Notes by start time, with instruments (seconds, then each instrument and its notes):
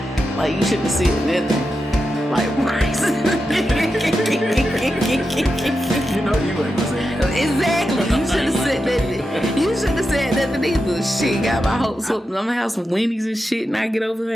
Already playing: picked electric bass C2, clean electric guitar D#3 G3 C4 G4, analog synth pad G4 C5 D#5 C6
0.17 picked electric bass G2, clean electric guitar C3 D#3 G3 C4 G4, kick, crash
0.39 picked electric bass G1, clean electric guitar G3 C4 G4
0.61 picked electric bass C2, clean electric guitar D#3 G3 C4 G4, snare, crash
0.84 clean electric guitar G3 C4 G4, snare
0.94 floor tom
1.04 picked electric bass D2, clean electric guitar D3 A3 D4 F4, analog synth pad F4 A4 D5 A5, kick, tambourine, splash, crash
1.26 picked electric bass D2, clean electric guitar A3 D4 F4, tambourine
1.48 picked electric bass D2, clean electric guitar D3 A3 D4 F4, snare, tambourine, crash
1.71 picked electric bass D2, tambourine
1.93 picked electric bass D2, clean electric guitar D3 A3 D4 F4, kick, tambourine, crash
2.14 picked electric bass D3, clean electric guitar A3 D4 F4, tambourine
2.35 picked electric bass D2, clean electric guitar D3 A3 D4 F4, snare, tambourine, crash
2.59 picked electric bass D2, clean electric guitar A3 D4 F4, tambourine
2.81 picked electric bass D2, clean electric guitar D3 A3 D4 F4, analog synth pad G5, kick, tambourine, crash
3.02 picked electric bass D2, clean electric guitar A3 D4 F4, tambourine
3.24 picked electric bass D2, clean electric guitar D3 A3 D4 F4, snare, tambourine, crash
3.47 picked electric bass D2, tambourine
3.68 picked electric bass A2, clean electric guitar D3 A3 D4 F4, kick, tambourine, crash
3.90 picked electric bass A1, clean electric guitar A3 D4 F4, tambourine
4.13 picked electric bass A2, clean electric guitar D3 A3 D4 F4, snare, tambourine, crash
4.34 clean electric guitar A3 D4 F4
4.56 picked electric bass F1, clean electric guitar F2 C3 F3 A3 C4 F4, analog synth pad A4 C5 A5, kick, tambourine, crash
4.78 picked electric bass F1, clean electric guitar F3 A3 C4 F4, tambourine
5.00 picked electric bass F1, clean electric guitar F3 A3 C4 F4, snare, tambourine, crash
5.23 picked electric bass F1, tambourine
5.45 picked electric bass F1, clean electric guitar F2 C3 F3 A3 C4 F4, kick, tambourine, crash
5.67 picked electric bass F2, clean electric guitar F3 A3 C4 F4, tambourine
5.88 picked electric bass F1, clean electric guitar F3 A3 C4 F4, snare, tambourine, crash
6.11 picked electric bass A1, clean electric guitar F3 A3 C4 F4, tambourine
6.33 picked electric bass G1, clean electric guitar G2 D3 G3 A#3 D4 G4, analog synth pad G4 A#4 D5 A#5, kick, tambourine, crash
6.55 picked electric bass G1, clean electric guitar G3 A#3 D4 G4, tambourine
6.77 picked electric bass G1, clean electric guitar G3 A#3 D4 G4, snare, tambourine, crash
6.99 picked electric bass G1, tambourine
7.22 picked electric bass D2, clean electric guitar G2 D3 G3 A#3 D4 G4, kick, tambourine, crash
7.43 picked electric bass D2, clean electric guitar G3 A#3 D4 G4, tambourine
7.66 picked electric bass A#1, clean electric guitar G3 A#3 D4 G4, snare, tambourine
7.88 clean electric guitar G3 A#3 D4 G4, snare, tambourine
8.00 snare
8.10 picked electric bass C2, clean electric guitar C3 E3 G3 E4 G4, analog synth pad G4 C5 E5 C6, kick, open hi-hat
8.32 clean electric guitar G3 E4 G4, kick
8.54 picked electric bass C2, clean electric guitar E3 G3 E4 G4, snare, open hi-hat
8.77 picked electric bass C2
8.98 picked electric bass C2, kick, open hi-hat
9.20 picked electric bass G2, clean electric guitar E4 G4
9.24 clean electric guitar G3
9.42 picked electric bass C2, clean electric guitar C3 E3 G3 E4 G4, snare, open hi-hat
9.64 picked electric bass C2, clean electric guitar G3 E4 G4
9.86 picked electric bass C2, clean electric guitar C3 E3 G3 E4 G4, analog synth pad D6, kick, open hi-hat
10.09 clean electric guitar G3 E4 G4, kick
10.31 picked electric bass C2, clean electric guitar E3 G3 E4 G4, snare, open hi-hat
10.53 picked electric bass F2
10.65 snare
10.75 picked electric bass C2, kick, open hi-hat
10.97 picked electric bass C2, clean electric guitar G3 E4 G4
11.19 picked electric bass C2, clean electric guitar C3 E3 G3 E4 G4, snare
11.31 snare
11.42 picked electric bass F1, clean electric guitar G3 E4 G4, snare
11.53 floor tom
11.63 picked electric bass G1, clean electric guitar G2 D3 G3 A#3 D4 G4, kick, crash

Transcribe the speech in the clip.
like you shouldn't have said nothing. Like you know you ain't gonna say nothing. exactly. You should have said that. You should have said nothing either. Shit, got my hopes up. I'm gonna have some weenies and shit, and I get over there.